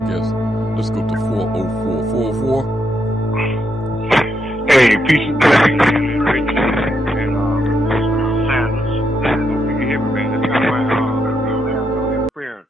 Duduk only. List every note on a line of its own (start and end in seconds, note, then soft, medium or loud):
0.00 0.62 A3 medium
0.65 2.58 A3 medium
4.59 5.16 C4 medium
5.15 5.27 E4 medium
5.25 6.57 D4 loud
6.56 7.21 C4 medium
7.19 7.87 D4 loud
7.86 8.88 E4 loud
9.15 9.84 D4 medium
9.82 12.29 C4 medium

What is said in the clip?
guests. Let's go to 404. 404. Hey, peace and blessings, Elliot, Richard, and, and uh, Mr. Sanders. Hope you can hear me, man. That's not my. Uh, I don't have no interference.